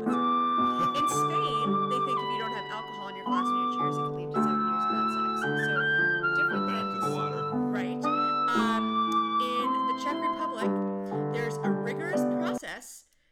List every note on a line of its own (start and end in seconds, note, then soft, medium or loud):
0.06 4.30 E2 medium
0.06 0.14 E6 medium
0.13 2.18 D6 medium
0.58 2.67 B2 soft
1.11 3.22 D3 soft
1.64 3.76 G3 soft
2.17 3.27 B5 medium
3.26 4.31 B3 soft
3.26 4.06 D6 medium
3.79 4.32 D3 soft
4.33 6.47 D2 medium
4.33 5.43 E6 loud
4.90 6.47 A2 soft
5.41 6.47 D3 soft
5.41 5.59 G6 loud
5.58 5.76 G6 loud
5.58 5.63 A6 medium
5.75 5.80 F6 medium
5.75 6.21 G6 loud
5.98 6.49 F3 medium
6.22 6.47 F6 medium
6.48 8.52 G2 medium
6.48 6.54 G6 medium
6.53 7.48 E6 medium
7.02 8.52 D3 soft
7.52 8.52 B3 soft
8.03 8.54 D4 soft
8.03 8.55 E6 medium
8.55 10.56 A2 medium
8.55 8.60 E6 medium
8.59 9.60 D6 medium
9.07 10.57 E3 soft
9.59 10.58 C4 soft
9.59 9.64 D6 medium
9.63 10.61 C6 medium
10.10 10.59 E4 soft
10.61 12.58 G2 medium
11.11 12.58 D3 soft
11.63 12.58 G3 medium
11.63 12.10 G5 medium
12.13 12.58 B3 medium
12.13 12.58 D5 medium